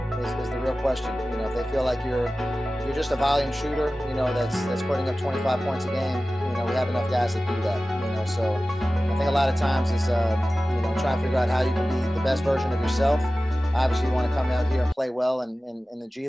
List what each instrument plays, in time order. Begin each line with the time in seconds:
Already playing: analog synth bass A1, string section F#4 B4 C#5 A5
0.12 clean electric guitar E5, cabasa
0.23 grand piano B3 C#4 E4 F#4, clean electric guitar A4, cabasa
0.38 clean electric guitar A4, cabasa
0.51 clean electric guitar E5
0.65 clean electric guitar A4, cabasa
0.78 clean electric guitar A4, cabasa
0.92 clean electric guitar A4, cabasa
1.04 grand piano B3 C#4 E4 F#4, clean electric guitar B4
1.19 clean electric guitar A4, cabasa
1.31 clean electric guitar A4, cabasa
1.46 clean electric guitar A4, cabasa
1.58 clean electric guitar E5
1.72 clean electric guitar A4, cabasa
1.85 clean electric guitar A4, cabasa
1.99 clean electric guitar A4, cabasa
2.12 clean electric guitar B4
2.26 clean electric guitar E5, cabasa
2.38 grand piano B3 C#4 E4 F#4, clean electric guitar A4, cabasa
2.53 clean electric guitar A4, cabasa
2.66 clean electric guitar E5
2.79 clean electric guitar A4, cabasa
2.92 clean electric guitar A4, cabasa
3.07 clean electric guitar A4, cabasa
3.18 grand piano B3 C#4 E4 F#4, clean electric guitar B4
3.34 clean electric guitar A4, cabasa
3.46 clean electric guitar A4, cabasa
3.60 clean electric guitar A4, cabasa
3.73 clean electric guitar E5
3.87 clean electric guitar A4, cabasa
4.00 clean electric guitar A4, cabasa
4.14 clean electric guitar A4, cabasa
4.26 grand piano B3 C#4 E4 B4, clean electric guitar B4
4.41 clean electric guitar E5, cabasa
4.52 analog synth bass F#2, grand piano A3 C#4 E4 G#4, string section A3 F#4 E5 G#5, clean electric guitar F#4, cabasa
4.67 clean electric guitar C#5, cabasa
4.80 clean electric guitar C#5
4.94 clean electric guitar F#4, cabasa
5.07 clean electric guitar F#4, cabasa
5.21 clean electric guitar F#4, cabasa
5.33 grand piano A3 C#4 E4 G#4, clean electric guitar G#4
5.48 clean electric guitar F#4, cabasa
5.61 clean electric guitar F#4, cabasa
5.75 clean electric guitar F#4, cabasa
5.88 clean electric guitar C#5
6.02 clean electric guitar F#4, cabasa
6.14 clean electric guitar F#4, cabasa
6.28 clean electric guitar F#4, cabasa
6.41 clean electric guitar G#4
6.55 clean electric guitar C#5, cabasa
6.66 grand piano A3 C#4 E4 G#4, clean electric guitar F#4, string section F#5, cabasa
6.82 clean electric guitar C#5, cabasa
6.94 clean electric guitar C#5
7.09 clean electric guitar F#4, cabasa
7.21 clean electric guitar F#4, cabasa
7.35 clean electric guitar F#4, cabasa
7.47 grand piano A3 C#4 E4 G#4, clean electric guitar G#4
7.62 clean electric guitar F#4, cabasa
7.75 clean electric guitar F#4, cabasa
7.89 clean electric guitar F#4, cabasa
8.02 clean electric guitar C#5
8.16 clean electric guitar F#4, cabasa
8.29 clean electric guitar F#4, cabasa
8.43 clean electric guitar F#4, cabasa
8.55 clean electric guitar G#4
8.69 clean electric guitar C#5, cabasa
8.81 analog synth bass E2, grand piano G#3 C#4 D4 F#4, clean electric guitar E4, string section C#5, cabasa
8.96 clean electric guitar B4, cabasa
9.09 clean electric guitar B4
9.23 clean electric guitar E4, cabasa
9.35 clean electric guitar E4, cabasa
9.49 clean electric guitar E4, cabasa
9.61 grand piano G#3 C#4 D4 F#4, clean electric guitar F#4
9.76 clean electric guitar E4, cabasa
9.89 clean electric guitar E4, cabasa
10.03 clean electric guitar E4, cabasa
10.16 clean electric guitar B4
10.30 clean electric guitar E4, cabasa
10.43 clean electric guitar E4, cabasa
10.57 clean electric guitar E4, cabasa
10.69 clean electric guitar F#4
10.83 clean electric guitar B4, cabasa
10.95 grand piano G#3 C#4 D4 F#4, clean electric guitar E4, cabasa
11.10 clean electric guitar B4, cabasa
11.23 clean electric guitar B4
11.37 clean electric guitar E4, cabasa
11.50 clean electric guitar E4, cabasa
11.64 clean electric guitar E4, cabasa
11.76 grand piano G#3 D4 F#4 C#5, clean electric guitar F#4
11.90 clean electric guitar E4, cabasa
12.03 clean electric guitar E4, cabasa
12.17 clean electric guitar E4, cabasa
12.30 clean electric guitar D4
12.44 clean electric guitar E3, cabasa
12.57 clean electric guitar G#4, cabasa
12.71 clean electric guitar E4, cabasa
12.83 analog synth bass D2, grand piano A3 B3 E4 B4, clean electric guitar D4, string section B4 A5
12.98 clean electric guitar A3, cabasa
13.09 grand piano A3 B3 E4 F#4, clean electric guitar D4, cabasa
13.24 clean electric guitar A4, cabasa
13.37 clean electric guitar A4
13.51 clean electric guitar D4, cabasa
13.64 clean electric guitar D4, cabasa
13.78 clean electric guitar D4, cabasa
13.90 grand piano A3 B3 E4 F#4, clean electric guitar E4
14.04 clean electric guitar D4, cabasa
14.17 clean electric guitar D4, cabasa
14.31 clean electric guitar D4, cabasa
14.44 clean electric guitar A4
14.58 clean electric guitar D4, cabasa
14.71 clean electric guitar D4, cabasa
14.85 clean electric guitar D4, cabasa